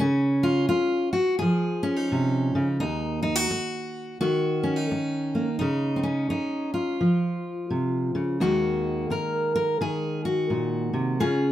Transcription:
0.00 C#3 C#4
0.43 F4
0.69 F4, muted steel-string acoustic guitar stroke
1.13 F#4
1.39 F3 G#4
1.83 C#4
1.96 D#4
2.12 C3
2.55 C#3
2.80 D#2 D#4
3.23 D#4
3.36 F#4
3.50 muted steel-string acoustic guitar stroke
4.21 D#3 F#4
4.63 C#4
4.76 D#4
4.91 muted steel-string acoustic guitar stroke
5.35 A#3
5.59 C#3 D#4
5.96 C4
6.03 C#4
6.30 D#4, muted steel-string acoustic guitar stroke
6.74 F4
7.01 F3
7.70 C3
8.15 C#3
8.40 D#2 D#3 G#3 A#3 F#4
9.10 A#4, muted steel-string acoustic guitar stroke
9.55 A#4
9.81 D#3 G#4
10.25 F#4
10.50 A#2
10.93 C3
11.20 C#3 C#4 F4 G#4

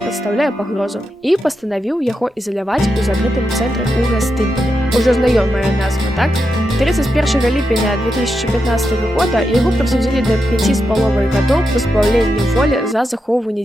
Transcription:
Already playing: G3 B3 D4 F4
1.00 G3 B3
1.35 C3 G3
2.07 C3 G3
2.78 C2 C3 E3 G3 A3 C4 G4 A4 E5 G5 C6
2.96 tambourine
3.13 E3 A3 C4 G4, tambourine
3.49 C3 E3 A3 C4 G4, tambourine
3.67 A3 C4 G4
3.84 C2 E3 A3 C4 G4, tambourine
4.03 A3 C4 G4, tambourine
4.20 C4, tambourine
4.38 A3 C4 G4
4.55 C2 E3 A3 C4 G4, tambourine
4.91 C3 E3 A3 C4 G4, tambourine
5.27 A#1 E3 A3 C4 G4, tambourine
5.62 C2 C3 E3 G3 A3 C4 G4 A5
5.81 tambourine
5.98 E3 A3 C4 G4, tambourine
6.17 E2
6.34 C3 E3 A3 C4 G4, tambourine
6.51 A3 C4 G4, tambourine
6.69 A1 E3 A3 C4 G4, tambourine
6.87 A3 C4 G4, tambourine
7.04 C2, tambourine
7.23 A3 C4 G4
7.40 E3 A3 C4 G4, tambourine
7.59 tambourine
7.76 C3 E3 A3 C4 G4, tambourine
8.12 E3 A3 C4 G4, tambourine
8.29 tambourine
8.47 C2 C3 F3 A3 C4 F4 C5 F5
8.65 tambourine
8.82 F3 A3 C4 F4, tambourine
9.18 C3 F3 A3 C4 F4, tambourine
9.36 A3 C4 F4
9.54 C2 F3 A3 A#3 C4 F4, tambourine
9.71 C4 F4, tambourine
9.75 A3
9.88 C4, tambourine
10.08 A3 C4 F4
10.24 C2 F3 A3 C4 F4, tambourine
10.42 tambourine
10.59 C3 F3 G3 A3 C4 F4, tambourine
10.95 C2 G3 C4 E4 G4 E5, tambourine
10.99 G4
11.31 C2 C3 G3 C4 E4 G4
11.48 tambourine
11.66 G3 C4 E4, tambourine
11.70 G4
11.85 G1
12.03 C3 G3 C4 E4 G4, tambourine
12.20 C4 E4 G4, tambourine
12.38 A#1 G3 C4 E4 G4, tambourine
12.55 C4 E4 G4, tambourine

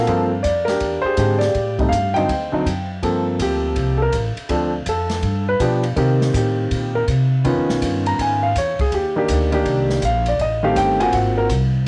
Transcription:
Already playing: A#4 F5
0.07 G2 F3 A#3 C4 A4, kick, ride
0.43 F2 D5, kick, hi-hat pedal, ride
0.65 D4 A#4, snare, ride
0.69 G4
0.80 E2, kick, ride
1.02 C5, muted upright bass stroke
1.06 G4 G#4
1.17 G#2 D3 G#3 C4 G4, kick, hi-hat pedal, ride
1.38 D5, snare, ride
1.43 G4
1.54 A2, kick, ride
1.79 C3 G3 A3 D#4, kick, ride
1.89 G2 F5, kick, hi-hat pedal, ride
2.14 D3 F#3 C4 D#4 C5 D#5 G5, ride
2.29 D2, kick, ride
2.52 D3 F#3 C4 D#4, muted upright bass stroke
2.66 F#2, kick, hi-hat pedal, ride
3.02 G2 F3 A#3 C4 A4, kick, ride
3.39 D2 G4, kick, hi-hat pedal, ride
3.76 C2, kick, ride
3.98 A4
4.02 A#4
4.12 A1, kick, hi-hat pedal, ride
4.37 muted upright bass stroke, ride
4.49 D2 F3 C4 D4 A4, kick, ride
4.86 F2 A4, kick, hi-hat pedal, ride
5.09 snare, ride
5.22 G2, kick, ride
5.49 B4
5.59 B2 F3 B3 D4 G4, kick, hi-hat pedal, ride
5.83 ride
5.96 C3 D#3 C4 G4 A#4, kick, ride
6.21 snare
6.34 A2 G4, kick, hi-hat pedal, ride
6.71 A#2, kick, ride
6.95 A#4
7.08 C3, kick, hi-hat pedal, ride
7.44 F2 D#3 B3 C#4 F4, kick, ride
7.56 C#2
7.68 B1, snare
7.81 G2, kick, hi-hat pedal, ride
8.06 A#5, ride
8.18 G#2 G#5, kick, ride
8.43 F5
8.55 E2 C#5, kick, hi-hat pedal, ride
8.79 G#4, muted upright bass stroke, kick, ride
8.92 D#2 G4, kick, ride
9.16 D#3 A#3 D4 G4
9.29 D2, kick, hi-hat pedal, ride
9.52 D#3 A#3 D4 G4, ride
9.66 C2, kick, ride
9.90 snare
10.02 A#1 F5, kick, hi-hat pedal, ride
10.26 D5, ride
10.39 A1 D#5, kick, ride
10.63 D#3 A3 C4 G4 F5
10.76 G1 G5, kick, hi-hat pedal, ride
11.00 A#3 C4 F4 F#4 G#5, ride
11.13 G#1 F#5, kick, ride
11.38 A#4
11.49 C2, kick, hi-hat pedal, ride

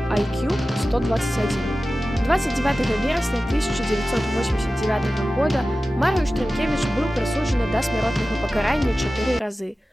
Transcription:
Already playing: A#1 C4 E4 G4 C5 E5 G5 E6
0.17 snare, closed hi-hat
0.50 C2, snare, closed hi-hat
0.59 snare, closed hi-hat
0.69 snare, closed hi-hat
0.76 snare, closed hi-hat
0.81 A#1 A#3 C4 D4 F5 D6, kick, closed hi-hat
0.85 G4
1.02 snare
1.16 F4, snare, closed hi-hat
1.33 C4 D4 G4, snare
1.50 F1, snare, closed hi-hat
1.83 A4, closed hi-hat
2.02 closed hi-hat
2.17 C5, kick, closed hi-hat
2.50 F1, closed hi-hat
2.70 snare
2.84 snare, closed hi-hat
3.02 closed hi-hat
3.16 A#1 A#4, closed hi-hat
3.36 closed hi-hat
3.45 A3 A#4
3.49 F1 F4 G4 A4 G5 A5 C6, kick, closed hi-hat
3.70 snare
3.83 open hi-hat
3.98 A3 F4
4.06 G4
4.16 C2, snare, closed hi-hat
4.50 G4, kick, closed hi-hat
4.83 C2 G4, closed hi-hat
5.03 snare
5.12 A3
5.16 F4 G4, closed hi-hat
5.49 C2, snare, closed hi-hat
5.83 closed hi-hat
6.03 snare
6.14 D1 A3 D4 F4 D5 F5 D6, kick, closed hi-hat
6.36 snare
6.49 F4, snare, closed hi-hat
6.66 A3 D4 F4, snare
6.82 A1, snare, closed hi-hat
7.16 A4, closed hi-hat
7.35 closed hi-hat
7.49 C5, kick, closed hi-hat
7.83 A1, closed hi-hat
8.02 snare
8.16 snare, closed hi-hat
8.35 closed hi-hat
8.49 D1 A#4, closed hi-hat
8.68 closed hi-hat
8.81 C2 C4 E4 G4 A4 C5 E5 G5 E6, kick, closed hi-hat
9.02 snare
9.16 open hi-hat
9.31 C4
9.35 E4

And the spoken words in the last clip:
IQ 121. 29 верасня 1989 года Марыю Штрынкевіч быў прысуджаны да смяротнага пакарання чатыры разы